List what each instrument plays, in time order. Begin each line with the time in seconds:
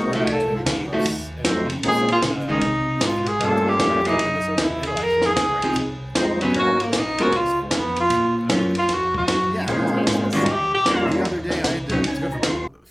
Already playing: tonewheel organ A#1 G#3 A#3 C4 D#4 F#4
0.13 hollow-body jazz guitar F3 A3 D#4 F#4, ride
0.27 tonewheel organ C2, kick, ride
0.32 tenor saxophone A4
0.56 tenor saxophone F4
0.66 tonewheel organ C#2, kick, snare, hi-hat pedal, ride
0.91 tonewheel organ C#2, hollow-body jazz guitar F3 A3 D#4 F#4
1.05 tonewheel organ D#2, kick, ride
1.44 tonewheel organ F2 F#3 A3 C4 D#4 F4, kick, snare, hi-hat pedal, ride
1.69 tonewheel organ F2, ride
1.83 tonewheel organ A#2 D#3 G#3 C4 C#4 F4, kick, ride
1.88 tenor saxophone G#4
2.08 tenor saxophone F4, ride
2.22 tonewheel organ C#3, kick, snare, hi-hat pedal, ride
2.48 hollow-body jazz guitar D#3 G#3 C#4, tenor saxophone D#4
2.61 tonewheel organ C3, kick, ride
3.01 tonewheel organ G#2, kick, snare, hi-hat pedal, ride
3.06 tenor saxophone F4
3.26 tenor saxophone G#4, ride
3.40 tonewheel organ G2 G3 A3 A#3 C#4 F4, kick, ride
3.44 tenor saxophone A4
3.69 tenor saxophone G4
3.79 tonewheel organ F2, kick, snare, hi-hat pedal, ride
4.05 hollow-body jazz guitar F#3 A#3 E4 G#4, tenor saxophone D#4, ride
4.19 tonewheel organ F#2, kick, ride
4.58 tonewheel organ D#2, kick, snare, hi-hat pedal, ride
4.63 tenor saxophone E4
4.83 tenor saxophone G#4, ride
4.97 tonewheel organ F2, kick, ride
5.03 tenor saxophone A#4
5.22 snare
5.26 tenor saxophone G#4
5.36 tonewheel organ C#2, kick, snare, hi-hat pedal, ride
5.62 hollow-body jazz guitar F3 C4 D#4 G#4, ride
5.75 tonewheel organ C2, kick, ride
6.15 tonewheel organ F1 F3 G#3 C4 D#4 F4, kick, snare, hi-hat pedal, ride
6.41 hollow-body jazz guitar F#3 B3 C#4, ride
6.54 tonewheel organ G#1 F#3 A#3 B3 C#4 D#4, kick, ride
6.59 tenor saxophone F#4
6.80 tenor saxophone A#3, ride
6.93 tonewheel organ A#1, kick, snare, hi-hat pedal, ride
6.98 tenor saxophone D#4
7.18 tonewheel organ F3 G#3 A#3 B3 C#4, hollow-body jazz guitar B3 F4 A#4, ride
7.23 tenor saxophone F#4
7.32 tonewheel organ C#2, kick, ride
7.37 tenor saxophone F4
7.62 tenor saxophone G#3
7.71 tonewheel organ F2, kick, snare, hi-hat pedal, ride
7.77 tenor saxophone B3
7.96 tenor saxophone F4, ride
8.10 tonewheel organ A#2, kick, ride
8.49 tonewheel organ F#2, hollow-body jazz guitar F#3 A#3 C#4 F4, kick, snare, hi-hat pedal, ride
8.75 tenor saxophone F4, ride
8.89 tonewheel organ F2, kick, snare, ride
8.94 tenor saxophone F#4
9.14 tenor saxophone F#4, kick
9.28 tonewheel organ F#2, kick, snare, hi-hat pedal, ride
9.67 tonewheel organ A#2 G#3 A#3 C4 C#4 F4, kick, ride
10.06 tonewheel organ G#2, kick, snare, hi-hat pedal, ride
10.32 hollow-body jazz guitar D#3 G3 C#4 F4, tonewheel organ G3 A#3 C#4 D#4 F4, tenor saxophone F#4, ride
10.46 tonewheel organ D#2, kick, ride
10.52 tenor saxophone G4
10.59 tonewheel organ C#2
10.72 tonewheel organ A#1, tenor saxophone G4
10.85 tonewheel organ F2 G3 A#3 C#4 D#4 F4, kick, snare, hi-hat pedal, ride
11.11 ride
11.25 tonewheel organ D#2, kick, ride
11.50 snare
11.64 tonewheel organ C2, kick, snare, hi-hat pedal, ride
11.89 hollow-body jazz guitar F#3 C#4 D#4, tonewheel organ C4, kick, ride
12.03 tonewheel organ C#2, kick, ride
12.07 tonewheel organ C#4
12.32 tonewheel organ D#4
12.43 tonewheel organ D#2 F4, kick, snare, hi-hat pedal, ride